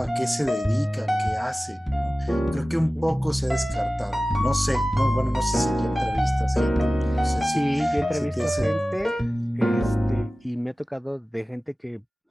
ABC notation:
X:1
M:4/4
L:1/8
Q:"Swing" 1/4=98
K:Ebdor
V:1 name="Grand piano"
f e2 g3 f2 | z3 _f =f b d' _c' | c' b a =g _g B e g | =g f e =d _d B z2 |
z8 |]
V:2 name="Grand piano"
z6 z [F,=G,B,D] | z8 | z2 [G,B,CE] z2 [G,B,CE]3 | z6 z [A,,G,B,CF] |
[G,B,CEF] z6 z |]
V:3 name="Upright bass" clef=bass
B,, z A,,2 F,,2 D,,2 | E,,2 C,,2 B,,,2 =G,,,2 | A,,,2 B,,,2 C,,2 D,,2 | E,,2 F,,2 =G,, z B,,2 |
A,,, z6 z |]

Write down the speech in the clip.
A qué se dedica, qué hace, ¿no? Creo que un poco se ha descartado. No sé, no, bueno, no sé si tú entrevistas gente, no sé si. Sí, yo entrevisto gente, este, y me ha tocado de gente que